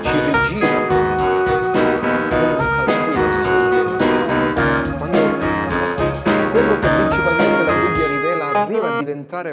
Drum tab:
CC |x---------------|----------------|----------------|--------x-------|
HH |--xxx-xxx-x-x-x-|x-x-x-x-x-x-x-x-|x-xxx-xxx-x-x-x-|x-x-x-xx--------|
SD |----o----o-oo---|--o-o----o-oo---|----o----o-oo---|----o-----------|
BD |o-o---o-o-o-----|o-o---o-o-------|o-o---o-o-o-----|o-o-----o-------|